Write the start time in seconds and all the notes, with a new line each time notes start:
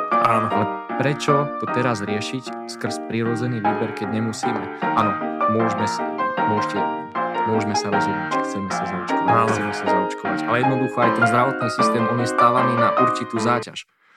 Already playing: D#5 D#6
0.11 A#2 D5 D6
0.31 D#5 D#6
0.50 G3 D#4 G4 A#4 F5 A#5
0.89 A#2 D4
1.28 A#3 D4 F4 D5 D6
1.67 D#3 G4 D#5 A#5 D#6
2.07 A#3 D#4 G4
2.46 A#2
2.85 A#3 D#4 G4
3.25 D#3 G4
3.64 D2 D3 G#4 D#5 G#5
4.03 C2 C3
4.43 D2 D3 G4 G5
4.82 D#2 D#3 A#4 A#5
5.01 D#5 D#6
5.21 A#3 D#4 G4
5.41 D5 D6
5.59 A#1 A#2 C5 C6
5.78 A#4 A#5
5.98 A#3 D#4 G4
6.18 C5 C6
6.37 D#2 D#3 A#4 A#5
6.57 C5 C6
6.76 A#3 D#4 G4 A#4 A#5
7.15 A#1 A#2 C5 C6
7.34 A#4 A#5
7.54 A#3 D#4 G4
7.74 G#4 G#5
7.92 D#2 D#3 A#4 G5 A#5
8.31 C#4 D#4 G4 C5 C6
8.70 A#1 A#2
9.09 C#4 D#4 G4 A#4 A#5
9.28 G#4 D#5 G#5
9.48 G#1 G#2
9.86 C4 D#4 G#4 A#4 D#5 A#5
10.25 D#2 D#3
10.63 C4 D#4 G#4 G#5
11.02 A1 A2 C5 C6
11.22 F5 F6
11.41 C4 D#4 F#4
11.61 D#5 D#6
11.79 A2 A3 D5 D6
11.99 C5 C6
12.18 C4 D#4 F#4
12.38 D5 D6
12.57 A1 A2 C5 C6
12.77 D5 D6
12.97 C4 D#4 F#4 D#5 C6 D#6
13.36 A2 A3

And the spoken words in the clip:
Áno. Ale prečo to teraz riešiť skrz prírodzený výber, keď nemusíme? Áno, môžeme sa, môžete, môžeme sa rozhodnúť, či chceme sa zaočkovať, Áno. nechceme sa zaočkovať. Ale jednoducho aj ten zdravotný systém, on je stávaný na určitú záťaž.